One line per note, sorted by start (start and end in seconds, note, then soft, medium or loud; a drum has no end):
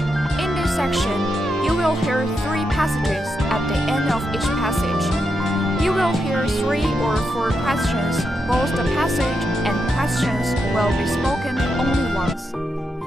0.00 0.28 D2 medium
0.00 0.24 D3 medium
0.00 6.99 F3 medium
0.00 12.34 D4 medium
0.00 3.02 F4 medium
0.00 0.26 F5 medium
0.13 tambourine soft
0.26 0.64 D3 medium
0.26 0.37 F5 loud
0.26 tambourine medium
0.31 0.63 D2 medium
0.31 0.64 D4 medium
0.31 kick loud
0.31 closed hi-hat medium
0.37 0.96 E5 loud
0.64 0.97 F2 medium
0.64 0.98 F3 medium
0.64 0.99 F4 loud
0.64 kick loud
0.64 closed hi-hat medium
0.64 tambourine soft
0.82 tambourine soft
0.97 1.64 G2 medium
0.97 1.67 G3 medium
0.97 1.67 G4 loud
0.97 1.52 D5 medium
0.97 kick loud
0.97 closed hi-hat medium
0.97 tambourine medium
1.34 closed hi-hat medium
1.34 tambourine soft
1.52 1.71 C5 medium
1.68 2.33 A2 medium
1.68 2.36 A3 medium
1.68 2.36 A4 loud
1.68 kick loud
1.68 closed hi-hat medium
1.68 tambourine medium
1.86 tambourine soft
2.02 snare loud
2.02 closed hi-hat medium
2.19 tambourine soft
2.37 2.69 G#2 medium
2.37 2.70 G#3 loud
2.37 2.70 G#4 loud
2.37 kick loud
2.37 closed hi-hat medium
2.37 tambourine loud
2.71 3.03 D2 loud
2.71 3.04 D3 medium
2.71 3.05 D4 loud
2.71 3.06 A5 loud
2.71 kick loud
2.71 closed hi-hat medium
2.71 tambourine soft
2.89 tambourine soft
3.05 6.99 F4 medium
3.05 3.41 G5 medium
3.05 kick medium
3.05 closed hi-hat medium
3.05 tambourine loud
3.40 3.72 D2 loud
3.40 3.73 D3 medium
3.40 3.72 D4 loud
3.40 4.09 F5 medium
3.40 kick loud
3.40 closed hi-hat medium
3.40 tambourine soft
3.73 4.06 D3 medium
3.73 4.07 D4 medium
3.73 4.07 D5 medium
3.73 kick loud
3.73 closed hi-hat medium
3.73 tambourine medium
4.07 4.40 D2 medium
4.07 4.36 D3 medium
4.07 4.44 E5 medium
4.07 snare loud
4.07 closed hi-hat medium
4.42 4.75 D2 medium
4.42 4.75 D3 loud
4.42 4.76 D4 loud
4.42 5.08 D5 medium
4.42 kick medium
4.42 closed hi-hat medium
4.42 tambourine loud
4.76 5.09 F2 medium
4.76 5.09 F3 loud
4.76 5.10 F4 loud
4.76 kick loud
4.76 closed hi-hat medium
4.76 tambourine soft
4.94 tambourine soft
5.10 5.76 G2 medium
5.10 5.78 G3 loud
5.10 5.78 G4 loud
5.10 5.77 F5 medium
5.10 kick loud
5.10 closed hi-hat medium
5.10 tambourine loud
5.28 tambourine soft
5.46 closed hi-hat medium
5.46 tambourine soft
5.77 6.44 A2 medium
5.77 6.46 A3 medium
5.77 6.47 A4 loud
5.77 6.10 E5 medium
5.77 kick loud
5.77 closed hi-hat medium
5.77 tambourine medium
6.14 snare loud
6.14 closed hi-hat medium
6.47 6.80 G#2 medium
6.47 6.80 G#3 medium
6.47 6.81 G#4 loud
6.47 kick loud
6.47 closed hi-hat medium
6.47 tambourine medium
6.81 7.14 D2 medium
6.81 7.14 D3 medium
6.81 7.15 D4 loud
6.81 kick loud
6.81 closed hi-hat medium
6.85 7.15 C5 medium
6.98 tambourine soft
7.16 12.34 E3 medium
7.16 12.34 G3 medium
7.16 12.34 B3 medium
7.16 7.51 D5 medium
7.16 kick loud
7.16 closed hi-hat medium
7.16 tambourine medium
7.49 7.82 E1 loud
7.49 7.83 E2 medium
7.49 7.82 E3 loud
7.49 7.83 E5 medium
7.49 kick loud
7.49 closed hi-hat medium
7.49 tambourine soft
7.83 8.16 E2 medium
7.83 8.17 E3 loud
7.83 8.17 E4 medium
7.83 8.20 F5 medium
7.83 kick loud
7.83 closed hi-hat medium
8.01 tambourine soft
8.18 8.50 E1 medium
8.18 8.46 E2 medium
8.18 8.87 G5 medium
8.18 snare loud
8.18 closed hi-hat medium
8.35 tambourine soft
8.52 8.85 E1 medium
8.52 8.86 E2 medium
8.52 8.86 E3 loud
8.52 kick loud
8.52 closed hi-hat medium
8.52 tambourine medium
8.86 9.18 G1 medium
8.86 9.20 G2 medium
8.86 9.20 G3 medium
8.86 9.21 A5 medium
8.86 kick loud
8.86 closed hi-hat medium
8.86 tambourine soft
9.04 tambourine soft
9.20 9.85 A1 medium
9.20 9.88 A2 medium
9.20 9.88 A3 loud
9.20 9.90 G5 medium
9.20 kick loud
9.20 closed hi-hat medium
9.20 tambourine loud
9.55 closed hi-hat medium
9.55 tambourine soft
9.88 10.53 B1 medium
9.88 10.56 B2 medium
9.88 10.56 B3 medium
9.88 10.25 A5 loud
9.88 kick loud
9.88 closed hi-hat medium
9.88 tambourine medium
10.06 tambourine soft
10.23 10.93 B5 medium
10.23 snare loud
10.23 closed hi-hat medium
10.40 tambourine soft
10.56 10.89 A1 medium
10.56 10.90 A2 medium
10.56 10.91 A3 loud
10.56 kick loud
10.56 closed hi-hat medium
10.56 tambourine medium
10.90 11.23 E1 medium
10.90 11.24 E2 medium
10.90 11.25 E3 loud
10.90 11.24 A5 medium
10.90 kick loud
10.90 closed hi-hat medium
10.90 tambourine soft
11.08 tambourine soft
11.24 11.60 G5 medium
11.24 kick medium
11.24 closed hi-hat medium
11.24 tambourine loud
11.57 11.92 E1 loud
11.57 11.93 E2 medium
11.57 11.93 E3 loud
11.57 11.66 F5 medium
11.57 kick loud
11.57 closed hi-hat medium
11.57 tambourine soft
11.66 11.74 E5 medium
11.74 12.26 F5 loud
11.94 12.26 E2 loud
11.94 12.27 E3 medium
11.94 12.28 E4 loud
11.94 kick loud
11.94 closed hi-hat medium
11.94 tambourine medium
12.11 tambourine soft
12.27 12.34 E1 medium
12.27 12.34 E2 medium
12.27 12.34 E5 medium
12.27 snare loud
12.27 closed hi-hat medium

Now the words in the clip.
In this section, you will hear three passages at the end of each passage. You will hear three or four questions. Both the passage and questions will be spoken only once.